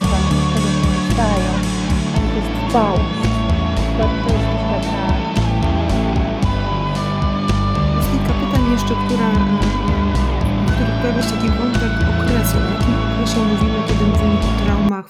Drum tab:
CC |xxxxxxxx|--------|--------|--------|
HH |--------|o-o-o-o-|o-o-o-o-|o-o-o-o-|
SD |----o---|----o---|----o--o|----o---|
BD |o--o---o|o--o-o-o|o--o-o-o|o--o-o-o|

CC |--------|--------|--------|
HH |o-o-o-o-|o-o-o-o-|o-o-o-o-|
SD |----o---|----o---|----o---|
BD |o--o-o-o|o--o-o-o|o--o-o-o|